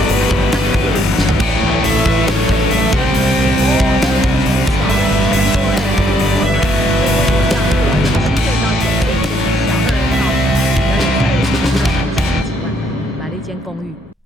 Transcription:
Already playing: E2 B2 E3 B3 D5 F#5
0.09 G1 G4 B4, open hi-hat
0.31 G1, kick
0.52 G1, snare, open hi-hat
0.74 G1, kick
0.95 G1, open hi-hat
1.18 G1, snare
1.29 floor tom
1.39 A1 A2 E3 A3 E4 B4 C#5 G5, kick, crash
1.63 A1
1.84 A1 A4 E5, open hi-hat
2.06 A1 B4 E5, kick
2.27 A1 A4 C#5, snare, open hi-hat
2.48 A1 A4 C#5, kick
2.71 A1 A4 E5, open hi-hat
2.93 C2 C3 G3 C4 G4 C5 D5 G5, kick
3.14 C2, open hi-hat
3.37 C2
3.58 C2, open hi-hat
3.80 C2, kick
4.02 C2, snare, open hi-hat
4.24 C2, kick
4.46 C2, open hi-hat
4.67 G1 G2 D3 G3 D4 A4, kick
4.89 G1 B4 E5, open hi-hat
5.11 G1
5.32 G1 B4 E5, open hi-hat
5.45 snare
5.54 G1, kick
5.77 G1 G4 D5, snare, open hi-hat
5.98 G1, kick
6.19 G1 G4 D5, open hi-hat
6.42 G1 B4 E5
6.62 G1 E2 B2 E3 B3 F#4, kick, open hi-hat
6.85 G1
7.06 G1, open hi-hat
7.28 G1, kick
7.50 G1, snare, open hi-hat
7.72 G1, kick
7.93 G1, high tom
8.04 snare
8.15 G#1 G5, mid tom
8.26 floor tom
8.36 A1 A2 E3 A3, kick, crash
8.60 A1
8.80 A1 E5, open hi-hat
9.02 E1 C#5, kick
9.24 A1, snare, open hi-hat
9.45 A1 A2 E3 A3
9.67 A1 A2 E3 A3, open hi-hat
9.89 C2 C3 G3 C4 D5, kick
10.11 C2 E5, open hi-hat
10.32 C2
10.54 C2, open hi-hat
10.77 G1, kick
10.98 C2 C3 G3 C4, snare
11.19 C2 C3 G3 C4, mid tom
11.42 C2, snare
11.54 snare
11.64 C2, snare
11.75 snare
11.85 E1 E2 B2 E3 G5, kick, snare
12.18 E1 E2 B2 E3 G5, kick, crash

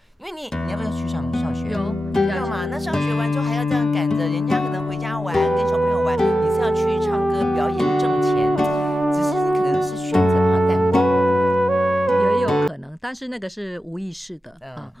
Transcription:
0.52 E2
1.33 B3
1.74 G3
2.14 G3 B3 G4
2.93 D3
3.71 D4
4.11 A3
4.50 A3 D4 F#4
5.33 E2 G4 B4
6.18 G3 B3 G4 A4
6.99 G4
7.41 B3
7.73 G4
7.77 D3 F#4
8.56 A3 D4 F#4
9.33 F#4
9.74 D4
10.13 F#2 F#4 A4
10.92 A3 C#4 F#4 B4
11.69 C#5
12.08 C#4 B4
12.40 B4
12.48 D3 F#4 A4

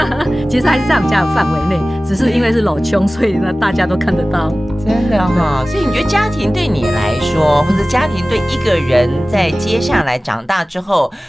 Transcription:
Already playing: F1 F3 A#3 D4 G#4 A#4
0.24 F1 F2 D3 F3 A#3 D4 G#4
0.63 A#1 F3 A#3 D4 G#4
0.82 F3 A#3 D4 G#4
1.02 D#2 D#3 A#3 D#4 G4
1.40 D#3 A#3 D#4 G4
1.61 D#2
1.79 D#3 A#3 D#4 G4
2.17 D#2 D#3 A#3 D#4 G4
2.75 A#3 D#4 G4
2.93 D#3 A#3 D#4 G4
3.32 D#3 A#3 D#4 G4
3.71 D#2 D#3 A#3 D#4 G4
3.91 A#3 D#4 G4
4.10 G#1 G#2 D#3 G#3 C4 D#4 G#4
4.50 G#3 C4 D#4 G#4
4.69 G#1
4.88 G#2 D#3 G#3 C4 D#4 G#4
5.26 G#1 G#3 C4 D#4 G#4 C5
5.66 D#5
5.84 G#3 C4 D#4 G#4
6.04 G#1 G#3 C4 D#4 G#4
6.42 G#1 G#2 D#3 G#3 C4 D#4 G#4
6.80 F1 F3 G#3 F4 G#4 D#5
7.00 F3 G#3 F4 G#4
7.19 F1 F2 C3 F3 G#3 F4 G#4 C5
7.58 F3 G#3 F4 G#4
7.79 F1
7.97 F2 C3 F3 G#3 F4 G#4 C5
8.36 F1 F3 G#3 F4 G#4
8.93 F3 G#3 F4 G#4
9.12 F3 G#3 F4 G#4
9.51 F2 C3 F3 G#3 F4 G#4
9.90 F1 G#3 A#3 D4 F4 G4

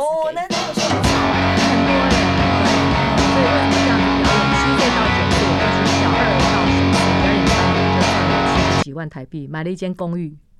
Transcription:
0.50 snare
0.77 snare
0.90 mid tom
1.04 F#1 F#2 C#3 F#3, kick, snare, open hi-hat
1.32 F#1 F#2 C#3 F#3
1.57 F#1 F#2 C#3 F#3, snare, open hi-hat
1.85 B1 F#2 C#3 F#3
2.10 F#1 F#2 C#3 F#3, kick, snare, open hi-hat
2.38 F#2 C#3 F#3, kick
2.65 F#1 F#2 C#3 F#3, snare, open hi-hat
2.91 C#2 F#2 C#3 F#3, kick
3.17 F#1 F#2 C#3 F#3, kick, snare, open hi-hat
3.44 F#1 F#2 C#3 F#3
3.71 F#1 F#2 C#3 F#3, snare, open hi-hat
3.98 B1 F#2 C#3 F#3
4.24 C#2 C#3 G#3 C#4, kick, snare, open hi-hat
4.51 C#2 C#3 G#3 C#4, kick
4.77 B1 B2 F#3 B3, snare, open hi-hat
5.05 F#2 B2 F#3 B3, kick
5.31 F#1 F#2 C#3 F#3, kick, snare, open hi-hat
5.58 F#1 F#2 C#3 F#3
5.85 F#1 F#2 C#3 F#3, snare, open hi-hat
6.13 B1 F#2 C#3 F#3
6.39 F#1 F#2 C#3 F#3, kick, snare, open hi-hat
6.65 F#2 C#3 F#3, kick
6.92 F#1 F#2 C#3 F#3, snare, open hi-hat
7.20 C#2 F#2 C#3 F#3, kick
7.46 F#1 F#2 C#3 F#3, kick, snare, open hi-hat
7.74 F#1 F#2 C#3 F#3
8.00 F#1 F#2 C#3 F#3, snare, open hi-hat
8.29 B1 F#2 C#3 F#3
8.55 F#1 F#2 C#3 F#3, kick, snare
8.69 snare

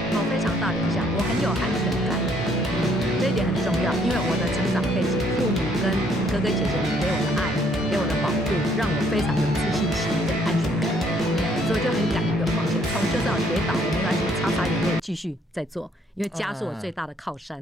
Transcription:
Already playing: A2 E3 A3 C#4 C#5
0.11 A1, snare, crash
0.30 A1
0.46 A1 A2 E3 A3, kick, snare
0.65 A1
0.83 A1, mid tom
1.01 A1, floor tom
1.19 B1 B2 F#3 B3, kick, crash
1.37 B1 B2 F#3, snare
1.55 B1 B2 F#3 B3 A4 F#5, kick, ride
1.73 B1 B2 F#3 A4 F#5, snare
1.91 B1 B2 F#3 A4 F#5, kick, ride
2.09 B1 B2 F#3 B4 E5, snare
2.27 B1 B2 F#3 B3 B4 E5, kick, ride
2.46 B1 B2 F#3 B4 E5, snare
2.63 B1 B2 F#3 B3 F#4 D5, kick, ride
2.82 B1 B2 F#3 F#4 D5, snare
2.99 B1 B2 F#3 B3 F#4 D5, kick, ride
3.18 B1 B2 F#3 B4, snare
3.37 B1 B2 F#3, kick, ride
3.55 B1 B2 F#3 E5, snare
3.73 B1 B2 F#3 B3, kick, ride
3.92 B1 B2 F#3 F#5, snare
4.10 B1 B2 F#3 B3 F#5, kick, crash
4.28 B1 B2 F#3 D5, snare
4.47 B1 B2 F#3 B3, kick, ride
4.65 B1 B2 F#3, snare
4.83 B1 B2 F#3 B4, kick, ride
5.01 B1 B2 F#3, snare
5.19 B1 B2 F#3 B3, kick, ride
5.37 B1 B2 F#3, snare
5.55 B1 B2 F#3 B3, kick, ride
5.74 B1 B2 F#3, snare
5.92 B1 B2 F#3 B3, kick, ride
6.10 B1 B2 F#3, snare
6.28 B1 B2 F#3, kick, ride
6.47 B1 B2 F#3 E5, snare
6.64 C#2 B2 F#3 B3, kick, snare
6.82 D2 D3 A3 D4 F#5, snare
7.00 D2 D3 A3 D4 F#5, kick, crash
7.19 D2 D3 A3 D5, snare
7.36 D2 D3 A3 D4, kick, ride
7.55 D2 D3 A3, snare
7.73 D2 D3 A3 D5, kick, ride
7.92 D2 D3 A3, snare
8.10 D2 D3 A3 D4, kick, ride
8.28 D2 D3 A3 D4, snare
8.46 D2 D3 A3 D4, kick, ride
8.65 D2 D3 A3, snare
8.82 D2 D3 A3 D4, kick, ride
9.01 D2 D3 A3, snare
9.19 D2 D3 A3 A5, kick, ride
9.37 D2 D3 A3, snare
9.55 D2 D3 A3 D4 F#5, kick, ride
9.73 D2 D3 A3 E5, snare
9.91 A1 A2 E3 A3 E5, kick, crash
10.10 A1 A2 E3, snare
10.27 A1 A2 E3 A3, kick, ride
10.45 A1 A2 E3, snare
10.64 A1 A2 E3, kick, ride
10.82 A1 A2 E3 F#5, snare
11.00 A1 A2 E3 A3 E5, kick, ride
11.19 A1 A2 E3 B4, snare
11.37 A1 A2 E3 A3 F#5, kick, ride
11.55 A1 A2 E3 E5, snare
11.74 A1 A2 E3 A3 B4, kick, ride
11.92 A1 A2 E3 E4, snare
12.10 A1 A2 E3, kick, snare
12.28 A1 A2 E3
12.46 A1 A2 E3 A3, kick, snare
12.64 A1 A2 E3, snare
12.83 A1 A2 E3 A3, kick, crash
13.01 A1 A2 E3 A3, snare
13.11 kick
13.20 C#2 A2 E3 A3, kick, crash
13.37 A1 A2 E3 A3, snare
13.55 E1 A2 E3 A3, kick, crash
13.73 A1 A2 E3 A3, snare
13.92 A1 A2 E3 A3, kick, crash
14.09 A1 A2 E3 A3, snare
14.20 kick
14.28 A1 A2 E3 A3, kick, crash
14.46 A1 A2 E3 A3, snare
14.56 kick
14.64 A1 A2 E3 A3, kick, crash
14.82 A2 E3 A3, snare

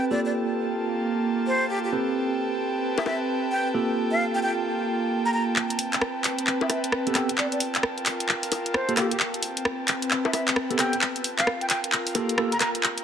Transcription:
Already playing: C4 B4 G5 A5
0.11 A#3 F4 G4 A4 D5
0.25 A#3 D5
1.47 C5
1.70 G4
1.84 G4
1.92 C4 G4 A4 B4
2.22 B4
2.98 E5, high bongo
3.06 E5, high bongo
3.52 G5
3.74 A#3 F4 G4 A4
3.91 A#3
4.11 F5
4.34 G5
4.43 G5
5.25 A#5
5.34 A#5
5.56 C4, clap
5.65 B4
5.70 closed hi-hat
5.79 open hi-hat
5.93 clap, closed hi-hat
6.02 cross-stick
6.24 clap, open hi-hat
6.39 closed hi-hat
6.47 clap
6.61 E5, high bongo
6.70 E5, cross-stick, open hi-hat, high bongo
6.84 closed hi-hat
6.92 cross-stick
7.07 B3 C4 G4 A4, closed hi-hat
7.15 B3 C4 G4 A4 G5, cross-stick, clap, open hi-hat
7.29 closed hi-hat
7.38 F4 D5, clap
7.52 A#4 D5, closed hi-hat
7.60 open hi-hat
7.75 clap, closed hi-hat
7.83 cross-stick
7.98 closed hi-hat
8.06 clap, open hi-hat
8.20 closed hi-hat
8.29 clap
8.43 open hi-hat
8.52 open hi-hat, high bongo
8.66 closed hi-hat
8.74 C5, cross-stick
8.89 A#3 F4 G4 A4, closed hi-hat
8.97 A#3 F4 G4 A4, cross-stick, clap, open hi-hat
9.11 G4, closed hi-hat
9.20 C4, clap
9.34 closed hi-hat
9.41 B4, open hi-hat
9.57 closed hi-hat
9.65 cross-stick
9.88 clap, open hi-hat
10.02 closed hi-hat
10.11 clap
10.25 E5, high bongo
10.33 E5, cross-stick, open hi-hat, high bongo
10.48 clap, closed hi-hat
10.56 cross-stick
10.70 B3 C4 G4 A4, closed hi-hat
10.79 B3 C4 G4 A4 G5, cross-stick, clap, open hi-hat
10.93 closed hi-hat
11.01 F4, clap
11.16 closed hi-hat
11.24 open hi-hat
11.31 A#4
11.38 F5, clap, closed hi-hat
11.47 cross-stick
11.61 G5, closed hi-hat
11.69 G5, clap, open hi-hat
11.84 closed hi-hat
11.92 clap
12.07 open hi-hat
12.15 A#3 F4 G4 A4, open hi-hat, high bongo
12.29 closed hi-hat
12.38 A#3 F4 G4 A4, cross-stick
12.52 A#5, closed hi-hat
12.60 A#5, cross-stick, clap, open hi-hat
12.75 closed hi-hat
12.83 C4, clap
12.98 closed hi-hat

